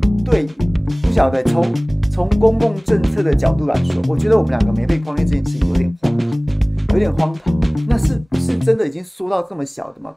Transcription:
0.03 A#1 G#3, kick, closed hi-hat
0.19 closed hi-hat
0.32 D#3, kick, snare, closed hi-hat
0.47 snare, closed hi-hat
0.60 G#1 F3, closed hi-hat
0.75 kick
0.87 D3, snare, open hi-hat
1.04 F2, kick, snare
1.17 F3, kick, closed hi-hat
1.33 snare
1.45 A#2 D3, snare, closed hi-hat
1.62 snare
1.74 D3, snare, closed hi-hat
1.89 G#1, closed hi-hat
2.03 kick, closed hi-hat
2.31 F1 G#3, kick, closed hi-hat
2.47 closed hi-hat
2.60 D#3, snare, closed hi-hat
2.76 snare, closed hi-hat
2.88 D#2 F3, closed hi-hat
3.04 kick, snare, closed hi-hat
3.17 D3, snare, closed hi-hat
3.33 C2, kick
3.46 D#3, kick, closed hi-hat
3.74 F2 C3, snare, closed hi-hat
3.90 snare, closed hi-hat
4.04 C3, closed hi-hat
4.17 D#2, snare
4.32 closed hi-hat
4.47 closed hi-hat
4.60 A#1 G#3, kick, closed hi-hat
4.76 closed hi-hat
4.89 D#3, kick, snare, closed hi-hat
5.05 snare, closed hi-hat
5.17 G#1 F3, closed hi-hat
5.33 kick
5.46 D3, open hi-hat
5.61 F2, kick
5.75 F3, kick, closed hi-hat
6.03 A#2 D3, snare, closed hi-hat
6.19 snare
6.32 D3, closed hi-hat
6.48 G#1, snare, closed hi-hat
6.61 kick, closed hi-hat
6.77 snare
6.89 F1 G#3, kick, closed hi-hat
7.05 closed hi-hat
7.17 D#3, snare, closed hi-hat
7.34 snare, closed hi-hat
7.46 D#2 F3, closed hi-hat
7.62 kick, snare, closed hi-hat
7.75 D3, snare, closed hi-hat
7.91 C2, kick
8.03 D#3, kick, closed hi-hat
8.32 F2 C3, snare, closed hi-hat
8.49 snare, closed hi-hat
8.61 C3, closed hi-hat

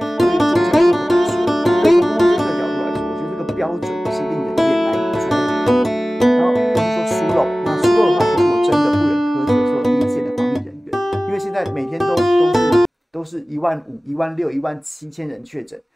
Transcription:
Already playing: D2 A3
0.01 D4
0.20 D2 F4
0.40 D4
0.55 F#3 F4
0.73 D2 F4
0.93 D4
1.10 A3 F4
1.28 D2 F4
1.47 D4
1.65 F#3 F4
1.84 D2 F4
2.02 D4
2.19 A3 F4
2.38 D2 D4
2.95 D2
3.49 D2
3.82 F#3
4.05 D2 A3
4.58 D2 E4
4.93 F#3
5.13 D2 A3
5.31 D4
5.48 A3
5.66 D2 B3
5.85 A3
6.20 D2 B3
6.55 A3
6.75 D2 A3
7.11 F#3
7.29 D2 A3
7.66 D4
7.83 D2 F4
8.20 F#3 A4
8.37 G2 F4
8.72 D4
8.93 G2
9.47 G2 B3
9.85 B3
10.01 G2
10.38 B3
10.55 G2
10.93 G4
11.13 G2
11.66 G2
12.00 G4
12.17 G2 F4
12.53 B3 A4
12.72 D2 F4

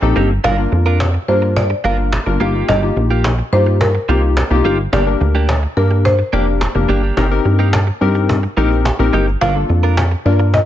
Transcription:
Already playing: downlifter
0.02 A#1 C4 D#4 G4 A4, muted clean electric guitar stroke
0.16 G1 A#3 D#4 G4
0.30 muted clean electric guitar stroke
0.44 G1 A#3 D4 F4 A#4 F5, cajon bass
0.58 A#3 D4 F4 A#4, muted clean electric guitar stroke
0.72 F2, muted clean electric guitar stroke
0.86 D4 F4 A#4
1.00 muted clean electric guitar stroke, cajon bass, cajon slap
1.14 muted clean electric guitar stroke
1.28 G2 A#3 D4 F4 A#4 C5
1.42 muted clean electric guitar stroke
1.56 D5, cajon bass
1.70 muted clean electric guitar stroke
1.84 G1 A#3 D4 F4 A#4 F5
1.98 muted clean electric guitar stroke
2.12 muted clean electric guitar stroke, cajon bass, cajon slap
2.26 G1 A#3 D4 F4 A#4, muted clean electric guitar stroke
2.40 G1 A#3 D#4 F4 G4
2.54 A#3 F4 G4
2.68 G1 A#3 F4 G4 D#5, cajon bass
2.82 A#3 D#4 F4 G4, muted clean electric guitar stroke
2.96 A#1, muted clean electric guitar stroke
3.10 A#3 F4 G4
3.24 cajon bass, cajon slap
3.39 muted clean electric guitar stroke
3.52 G2 A#3 D#4 F4 G4 C5
3.67 muted clean electric guitar stroke
3.81 A#4, cajon bass
3.95 muted clean electric guitar stroke
4.08 C2 A#3 D#4 F4 G4
4.23 muted clean electric guitar stroke
4.37 cajon bass, cajon slap
4.50 C2 A#3 D#4 F4 G4, muted clean electric guitar stroke
4.65 G1 A#3 F4 G4
4.93 G1 A#3 D4 G4 A#4 D5, cajon bass
5.07 A#3 D4 G4 A#4, muted clean electric guitar stroke
5.21 D2, muted clean electric guitar stroke, cajon slap
5.35 A#3 D4 G4
5.49 cajon bass, cajon slap
5.63 muted clean electric guitar stroke
5.77 G2 A#3 D4 G4 A#4, cajon slap
5.91 muted clean electric guitar stroke
6.05 C5, cajon bass
6.19 muted clean electric guitar stroke
6.33 F1 A#3 D4 G4 A#4 D5, cajon slap
6.47 muted clean electric guitar stroke
6.61 muted clean electric guitar stroke, cajon bass, cajon slap
6.75 F1 A#3 D4 G4 A#4, muted clean electric guitar stroke
6.89 G1 A#3 D4 G4, cajon slap
7.03 A#3 D4 G4
7.17 G1 A#3 C4 D#4 G4 A#4, cajon bass
7.31 C4 D#4 G4 A#4, muted clean electric guitar stroke, cajon slap
7.45 G2, muted clean electric guitar stroke, cajon slap
7.59 A#3 D#4 G4, cajon slap
7.73 muted clean electric guitar stroke, cajon bass, cajon slap
7.87 muted clean electric guitar stroke, cajon slap
8.01 G2 C4 D#4 G4 A#4, cajon slap
8.15 muted clean electric guitar stroke, cajon slap
8.29 cajon bass
8.43 muted clean electric guitar stroke, cajon slap
8.57 A#1 A#3 C4 D#4 G4 A#4, cajon slap
8.71 muted clean electric guitar stroke, cajon slap
8.85 cajon bass, cajon slap
8.99 A#1 C4 D#4 G4 A#4, muted clean electric guitar stroke, cajon slap
9.13 G1 A#3 D#4 G4, cajon slap
9.27 muted clean electric guitar stroke, cajon slap
9.41 G1 A#3 D4 F4 A#4 F5, cajon bass
9.55 A#3 D4 F4 A4, muted clean electric guitar stroke, cajon slap
9.69 F2, muted clean electric guitar stroke, cajon slap
9.83 D4 F4 A#4, cajon slap
9.97 cajon bass, cajon slap
10.11 muted clean electric guitar stroke, cajon slap
10.25 G2 A#3 D4 F4 A#4 D5, cajon slap
10.40 muted clean electric guitar stroke, cajon slap
10.54 D#5, cajon bass

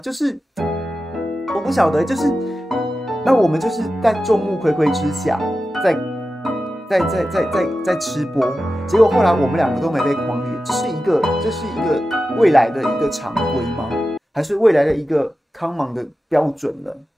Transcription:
0.57 E2 G#3 G#4 E5 G#5
1.13 G#3 B3 E4 B4 E5
1.48 C#5 A#5 C#6
1.64 F#2 A#3
2.17 F#3 A#3 E4 A#4 F#5 A#5
2.70 B2 D#4 B4 F#5 B5
3.08 A4 A5
3.25 F#3 B3 D#4 G#4 G#5
3.61 A4 F#5 A5
3.79 F#2
4.14 G#4 G#5
4.32 F#3 B3 D#4
4.68 F#4 F#5
4.85 F#2 B4 F#5 B5
5.39 A3 B3 D#4 A4 F#5 A5
5.75 F#5 D#6 F#6
5.92 B2 D#4
6.44 A3 B3 D#4 D#5 B5 D#6
6.99 E2 G#3 E5 B5 E6
7.35 D#5 D#6
7.52 G#3 B3 E4 C#5 C#6
7.88 D#5 D#6
8.06 B2
8.42 C#5 C#6
8.57 F1 F2
8.94 B4 B5
9.11 F#2 A4 F#5 A5
9.64 F#3 B3 D#4 F#4 D#5 F#5
9.99 D#5 B5 D#6
10.16 B2 D#4
10.68 A3 B3 F#4 B4 F#5 B5
11.22 E2 G#3 B4 G#5 B5
11.76 G#3 B3 E4 G#4 E5 G#5
12.11 F#5 D#6 F#6
12.29 B2 D#4
12.83 A3 B3 D#4 D#5 B5 D#6
13.36 E2 G#3 B4 G#5 B5
13.90 G#3 B3 E4 G#4 E5 G#5

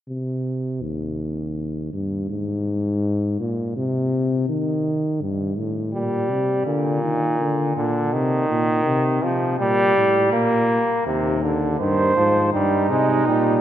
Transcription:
0.08 C3
0.82 D#2
1.93 G2
2.30 G#2
3.40 A#2
3.77 C3
4.49 D#3
5.22 G2
5.58 A2
5.94 A#2 G3
6.30 C3
6.66 A#2 D3
7.03 D#3
7.40 D3
7.77 A#2 D3
8.13 C3 D#3
8.49 A#2
8.86 C3
9.23 C3 F3
9.59 A#2 G3
9.96 A2
10.33 A#2 A#3
11.07 D#2 C3
11.43 D3
11.80 G2 D#3 C5
12.17 G#2 F3
12.53 G2 G3 D#4
12.90 C3 G#3
13.27 A#2 G3

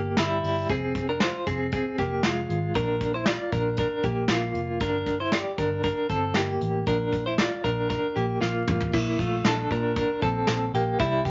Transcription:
Already playing: G1 A#3 G4
0.17 G1 G3 E4, snare, closed hi-hat
0.44 G1, open hi-hat
0.69 F1 C4 G#4, kick, closed hi-hat
0.95 kick, closed hi-hat
1.09 D4 A#4
1.20 F4 C5, snare, closed hi-hat
1.47 F1 C4 G#4, kick, closed hi-hat
1.72 C4 G#4, kick, closed hi-hat
1.98 F1 A#3 G4, kick, closed hi-hat
2.23 F1 G#3 F4, snare, closed hi-hat
2.49 G#1, closed hi-hat
2.75 A#1 D4 A#4, kick, closed hi-hat
3.01 kick, closed hi-hat
3.14 E4 C5
3.26 F4 D5, snare, closed hi-hat
3.52 A#1 D4 A#4, kick, closed hi-hat
3.77 D4 A#4, kick, closed hi-hat
4.03 A#1 A#3 G4, kick, closed hi-hat
4.28 A#1 A#3 F4, snare
4.54 F1, closed hi-hat
4.80 G1 D4 A#4, kick, closed hi-hat
5.06 kick, closed hi-hat
5.20 E4 C5
5.32 G4 D5, snare, closed hi-hat
5.58 G1 D4 A#4, kick, closed hi-hat
5.83 D4 A#4, kick, closed hi-hat
6.09 G1 C4 A4, kick, closed hi-hat
6.34 G1 A#3 G4, snare, closed hi-hat
6.61 A1, closed hi-hat
6.87 A#1 D4 A#4, kick, closed hi-hat
7.13 kick, closed hi-hat
7.26 E4 C5
7.38 F4 D5, snare, closed hi-hat
7.64 A#1 D4 A#4, kick, closed hi-hat
7.90 D4 A#4, kick, closed hi-hat
8.16 A#1 A#3 G4, closed hi-hat
8.41 A#1 A#3 F4, snare
8.67 A1, mid tom
8.80 floor tom
8.93 A#1 A#3 E4, kick, crash
9.19 A#1 A3 F4, kick, closed hi-hat
9.44 A#1 D4 A4, snare, closed hi-hat
9.71 A#2 D4 A#4, kick, closed hi-hat
9.96 D4 A#4, kick, closed hi-hat
10.22 A#1 C4 A4, kick, closed hi-hat
10.47 A#1, snare, closed hi-hat
10.74 A#1 A#3 G4, closed hi-hat
10.99 C2 G3 E4, kick, closed hi-hat
11.25 C2 A#3 G4, kick, closed hi-hat

